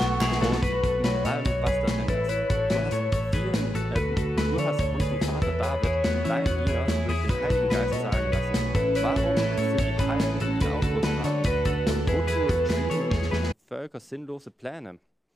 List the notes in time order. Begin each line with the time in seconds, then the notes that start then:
Already playing: F#4 A4 F#5
0.00 B1 A3 B3 F#4 C#6, snare, clap
0.19 B1 E3 A3 B3 E4 F#4 G#4 B5, snare, clap
0.32 snare
0.40 B1 A3 B3 F#4 A4, snare
0.52 snare
0.62 B1 F#4 B4, kick, closed hi-hat
0.83 B1 F#4 A4, kick, closed hi-hat
1.03 B1 F#4 B4 C#5, snare, closed hi-hat
1.24 B2 A4 C#5 D#5, snare, closed hi-hat
1.45 B1 F#4 C#5, kick, closed hi-hat
1.66 B1 G#4 B4, kick, closed hi-hat
1.88 B1, snare, closed hi-hat
2.08 A1 E4 A4 B4, kick, closed hi-hat
2.28 E4 B4 C#5, closed hi-hat
2.50 A1 F#4 A4 C#5, kick, closed hi-hat
2.70 A1 E4 B4, snare, closed hi-hat
2.91 A2 A4 C#5, closed hi-hat
3.12 A1 A4 C#5, kick, closed hi-hat
3.33 A1 G#4 B4, kick, closed hi-hat
3.54 A1, snare, closed hi-hat
3.75 A1 F#4 A4, closed hi-hat
3.96 D2 F#4 A4 B4, kick, closed hi-hat
4.16 D2 F#4 A4, kick, closed hi-hat
4.37 D2 F#4 B4, snare, closed hi-hat
4.58 D3 A4 C#5 D5, closed hi-hat
4.79 D2 A4 C#5, kick, closed hi-hat
5.00 D2 G#4 B4, kick, closed hi-hat
5.21 D2, snare, closed hi-hat
5.42 E2 E4 A4 B4, kick, closed hi-hat
5.63 G#4 B4 C#5, closed hi-hat
5.83 E2 E4 G#4 C#5, kick, closed hi-hat
6.04 E2 B3 F#4, snare, closed hi-hat
6.24 E3 C#4 E4, closed hi-hat
6.46 E2 B3 F#4, kick, closed hi-hat
6.67 E2 E4 G#4, kick, closed hi-hat
6.88 E2, snare, closed hi-hat
7.08 E2 E4 G#4, open hi-hat
7.28 B1 B3 D#4 F#4 B4 C#5, kick, closed hi-hat
7.49 B1 D#4 F#4 A4 C#5, kick, closed hi-hat
7.70 B1 B3 D#4 F#4 B4 C#5, snare, closed hi-hat
7.91 B2 D#4 F#4 A4 C#5 D#5, closed hi-hat
8.12 B1 B3 D#4 F#4 C#5, kick, closed hi-hat
8.32 B1 D#4 F#4 G#4 B4 C#5, kick, closed hi-hat
8.54 B1 B3 D#4 F#4 C#5, snare, closed hi-hat
8.75 A1 A3 C#4 E4 A4 B4, kick, closed hi-hat
8.95 A2 E3 A3 C#4 E4 A4 B4 C#5, closed hi-hat
9.16 A1 A3 C#4 E4 F#4 A4 C#5, kick, closed hi-hat
9.36 A1 A2 E3 A3 C#4 E4 A4 B4, snare, closed hi-hat
9.57 A2 A3 C#4 E4 A4 C#5, closed hi-hat
9.77 A1 A3 C#4 E4 A4 C#5, kick, closed hi-hat
9.98 A1 A3 C#4 E4 G#4 A4 B4, kick, closed hi-hat
10.19 A1 A2 E3 A3 C#4 E4 A4, snare, closed hi-hat
10.40 A1 A3 C#4 E4 F#4 A4, closed hi-hat
10.60 D2 D3 D4 F#4 A4 B4, kick, closed hi-hat
10.81 D2 D4 F#4 A4, kick, closed hi-hat
11.03 D2 D3 D4 F#4 A4 B4, snare, closed hi-hat
11.24 D3 D4 F#4 A4 C#5 D5, snare, closed hi-hat
11.44 D2 D3 D4 F#4 B4, kick, closed hi-hat
11.48 A4
11.65 D2 F#4 A4, kick, closed hi-hat
11.70 D4
11.87 D2 D3 D4 F#4 A4, snare, closed hi-hat
12.07 E2 G#3 B3 E4 G#4 B4, kick, closed hi-hat
12.27 E2 E3 G#3 B3 E4 G#4 B4, closed hi-hat
12.48 E2 G#3 B3 E4 F#4 G#4 A4, kick, closed hi-hat
12.68 E2 E3 G#3 B3 E4 G#4 B4, snare, closed hi-hat
12.89 E3 G#3 B3 E4 G#4 A4 C#5, closed hi-hat
13.11 E2 G#3 B3 E4 G#4 C#5, kick, snare
13.22 snare
13.31 E2 G#3 B3 E4 G#4 B4, snare
13.43 snare